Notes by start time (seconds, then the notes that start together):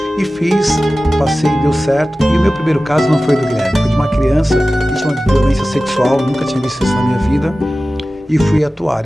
Already playing: D#4 G#4 C5
0.51 G#4
0.67 D#2 D#3 G#4
0.77 G#4
0.83 G#4
0.90 G#4
0.97 G#4
1.05 D#2 G#4
1.12 G#4
1.27 G4
1.43 D#4 G#4 C5
2.19 D2 D3 C5
2.97 C4 D4 F#4 E5
3.07 E5
3.13 E5
3.22 E5
3.29 E5
3.36 E5
3.43 E5
3.50 E5
3.59 E5
3.65 E5
3.73 A1 A3 D5
4.12 A1
4.50 C4 D4 F#4 F#5
4.60 F#5
4.68 F#5
4.73 F#5
4.80 F#5
4.89 F#5
4.96 F#5
5.02 F#5
5.09 F#5
5.17 F#5
5.26 G1 G3 C5
5.35 C5
5.42 C5
5.50 C5
5.59 C5
5.64 C5
5.74 C5
5.81 C5
5.88 C5
5.96 C5
6.04 C4 D4 G4 D5
6.14 D5
6.19 D5
6.28 D5
6.34 D5
6.41 D5
6.47 D5
6.56 D5
6.63 D5
6.71 D5
6.81 G1 G3 D4 B4
7.21 D2
7.60 D4 G4 B4
8.39 G#1 G#3 D#4 A#4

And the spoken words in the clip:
E fiz, passei, deu certo. E o meu primeiro caso não foi do Guilherme, foi de uma criança vítima de violência sexual, nunca tinha visto isso na minha vida. E fui atuar.